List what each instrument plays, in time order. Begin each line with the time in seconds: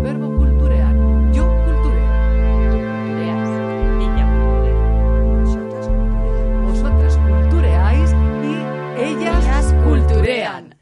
Already playing: analog synth pad D3 A3 F#4 C5
0.37 sub bass C2
1.40 sub bass A1, analog synth pad A2
2.32 analog synth pad G4
3.81 sub bass E1
4.16 sub bass A1
5.88 sub bass E1
6.91 sub bass D2, analog synth pad D3
8.22 analog synth pad F#4
9.33 sub bass A1
9.67 sub bass D2